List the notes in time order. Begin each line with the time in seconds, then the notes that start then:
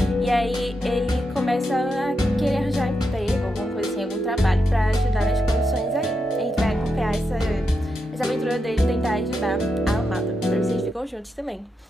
0.00 G1 G2 F#3 B3 C#4
0.27 closed hi-hat
0.54 cross-stick, closed hi-hat
0.81 F#3 B3 C#4, closed hi-hat
1.08 D2 D3, kick, cross-stick, closed hi-hat
1.36 F#3 B3 C#4 D4, closed hi-hat
1.63 F#4, closed hi-hat
1.91 B4, closed hi-hat
2.18 G#1 G#2 F#3 B3 D4, kick, cross-stick, closed hi-hat
2.47 closed hi-hat
2.73 F#3 B3 D4, closed hi-hat
3.01 kick, cross-stick, closed hi-hat
3.28 G1 G3 B3 F4 A4, kick, closed hi-hat
3.55 B3 E4 F4 A4, closed hi-hat
3.83 F4, cross-stick, closed hi-hat
4.10 G#4, closed hi-hat
4.37 F#1 F#3 C#4 E4 A4, kick, closed hi-hat
4.66 closed hi-hat
4.93 F#5, cross-stick, closed hi-hat
5.20 C#4 E4 A4 D#5, closed hi-hat
5.48 C#2 C#3 E5, kick, cross-stick, closed hi-hat
5.76 D5, closed hi-hat
6.03 C#4 E4 A4 C#5, closed hi-hat
6.30 B4, closed hi-hat
6.57 E1 E3 G3 D4 F#4 A4, kick, cross-stick, closed hi-hat
6.86 closed hi-hat
7.13 closed hi-hat
7.40 A3 C#4 G4, kick, cross-stick, closed hi-hat
7.67 D#2 D#3, kick, closed hi-hat
7.95 closed hi-hat
8.23 A3 A#3 C#4 D#4 G4 A#4, cross-stick, closed hi-hat
8.50 closed hi-hat
8.77 D2 D3 F#3 B3 E4 F#4 B4, kick, closed hi-hat
9.05 closed hi-hat
9.33 D4 A4 B4 D5, cross-stick, closed hi-hat
9.59 F#3 B3 E4, closed hi-hat
9.87 A1 A2, kick, cross-stick, closed hi-hat
10.14 F#4, closed hi-hat
10.42 F#3 B3 E4 G4, closed hi-hat
10.69 A#4, closed hi-hat